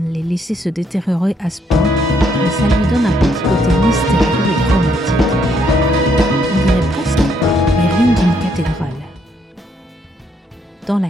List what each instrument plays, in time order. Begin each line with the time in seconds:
1.70 fingered electric bass C#2, string section C#3 E3 B3 D#4, clav E3 C#4 D#4 B4, violin section B4 B5, muted clean electric guitar stroke, kick, closed hi-hat, low conga
1.84 clean electric guitar E4 B4 D#5, closed hi-hat
1.96 clean electric guitar E4 B4 D#5, open hi-hat, muted conga
2.09 fingered electric bass C#2, muted clean electric guitar stroke, closed hi-hat, high conga
2.21 muted clean electric guitar stroke, kick, snare
2.33 fingered electric bass C#3, clean electric guitar E4 B4 D#5, closed hi-hat, high conga
2.45 muted clean electric guitar stroke, open hi-hat, muted conga, low conga
2.59 fingered electric bass C#2, muted clean electric guitar stroke, closed hi-hat, high conga
2.70 clean electric guitar E4 B4 D#5, kick, closed hi-hat
2.83 fingered electric bass D#2, muted clean electric guitar stroke, closed hi-hat
2.94 muted clean electric guitar stroke, open hi-hat
3.08 fingered electric bass C#2, clean electric guitar E4 B4 D#5, closed hi-hat
3.21 fingered electric bass C#3, muted clean electric guitar stroke, kick, snare, high conga
3.32 clean electric guitar E4 B4 D#5, closed hi-hat
3.44 fingered electric bass B1, clav D#3 B3 C#4 A#4, string section D#4 A#4, violin section A#4 A#5, muted clean electric guitar stroke, open hi-hat, muted conga, high conga, low conga
3.58 fingered electric bass A#1, muted clean electric guitar stroke, closed hi-hat
3.70 fingered electric bass B1, muted clean electric guitar stroke, kick, closed hi-hat, low conga
3.82 clean electric guitar D#4 A#4 C#5, closed hi-hat
3.95 clean electric guitar D#4 A#4 C#5, open hi-hat
4.07 fingered electric bass C#2, closed hi-hat, high conga
4.20 muted fingered electric bass stroke, muted clean electric guitar stroke, kick, snare, muted conga
4.32 fingered electric bass B2, clean electric guitar D#4 A#4 C#5, closed hi-hat, high conga
4.44 open hi-hat, low conga
4.57 fingered electric bass B1, muted clean electric guitar stroke, closed hi-hat, high conga
4.69 clean electric guitar D#4 A#4 C#5, kick, closed hi-hat, muted conga
4.83 fingered electric bass C#2, muted clean electric guitar stroke, closed hi-hat
4.93 muted clean electric guitar stroke, open hi-hat, muted conga
5.06 fingered electric bass B1, clean electric guitar D#4 A#4 C#5, closed hi-hat
5.18 clav C#3 B3 C#4 A#4, violin section C#4 C#5, muted clean electric guitar stroke, kick, snare, muted conga, high conga
5.25 clav D#3, violin section D#4 D#5
5.30 fingered electric bass B1, clean electric guitar D#4 A#4 C#5, closed hi-hat
5.37 violin section E4 E5
5.42 fingered electric bass B1, violin section F#4 F#5, open hi-hat, high conga, low conga
5.53 fingered electric bass C2, violin section G#4 G#5, muted clean electric guitar stroke, closed hi-hat
5.62 violin section A#4 A#5
5.68 fingered electric bass C#2, clav E3 C#4 D#4 B4, string section E3, violin section B4 B5, muted clean electric guitar stroke, kick, closed hi-hat, low conga
5.81 clean electric guitar E4 B4 D#5, closed hi-hat
5.93 clean electric guitar E4 B4 D#5, open hi-hat, tambourine, muted conga
6.06 fingered electric bass C#2, muted clean electric guitar stroke, closed hi-hat, high conga
6.18 muted clean electric guitar stroke, muted fingered electric bass stroke, kick, snare, tambourine
6.30 fingered electric bass C#3, clean electric guitar E4 B4 D#5, closed hi-hat, high conga
6.43 muted clean electric guitar stroke, open hi-hat, tambourine, muted conga, low conga
6.55 fingered electric bass C#2, muted clean electric guitar stroke, closed hi-hat, high conga
6.67 clean electric guitar E4 B4 D#5, kick, closed hi-hat, tambourine
6.81 fingered electric bass D#2, muted clean electric guitar stroke, closed hi-hat
6.92 muted clean electric guitar stroke, open hi-hat, tambourine
7.05 fingered electric bass C#2, clean electric guitar E4 B4 D#5, closed hi-hat
7.17 fingered electric bass C#3, muted clean electric guitar stroke, kick, snare, tambourine, muted conga, high conga
7.29 clean electric guitar E4 B4 D#5, closed hi-hat
7.41 fingered electric bass F#1, clav E3 A#3 D#4 G#4, string section E3 G#3 A#3 D#4, clean electric guitar E4 A#4 D#5, violin section G#4 G#5, open hi-hat, tambourine, high conga, low conga
7.54 fingered electric bass F1, muted clean electric guitar stroke, closed hi-hat
7.67 fingered electric bass F#1, muted clean electric guitar stroke, kick, closed hi-hat, tambourine, low conga
7.79 clean electric guitar E4 A#4 D#5, closed hi-hat
7.91 clean electric guitar E4 A#4 D#5, open hi-hat, tambourine, muted conga
8.04 fingered electric bass G#1, muted clean electric guitar stroke, closed hi-hat, high conga
8.16 muted clean electric guitar stroke, muted fingered electric bass stroke, kick, snare, tambourine, muted conga
8.28 fingered electric bass F#2, clean electric guitar E4 A#4 D#5, closed hi-hat, high conga
8.41 muted clean electric guitar stroke, open hi-hat, tambourine, muted conga, low conga
8.53 fingered electric bass F#1, muted clean electric guitar stroke, closed hi-hat, high conga
8.65 clean electric guitar E4 A#4 D#5, kick, high tom, tambourine, muted conga
8.78 fingered electric bass G#1, muted clean electric guitar stroke, high tom
8.91 muted clean electric guitar stroke, mid tom, tambourine, muted conga, high conga
9.03 fingered electric bass F#1, clean electric guitar E4 A#4 D#5, mid tom
9.15 muted clean electric guitar stroke, kick, mid tom, tambourine, high conga
9.27 fingered electric bass F#1, clean electric guitar E4 A#4 D#5, mid tom
9.40 fingered electric bass E1, muted clean electric guitar stroke, floor tom, tambourine, high conga, low conga
9.53 fingered electric bass F1, muted clean electric guitar stroke, floor tom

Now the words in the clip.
l'ait laissé se détériorer à ce point, mais ça lui donne un petit côté mystérieux et romantique. On dirait presque les ruines d'une cathédrale. Dans la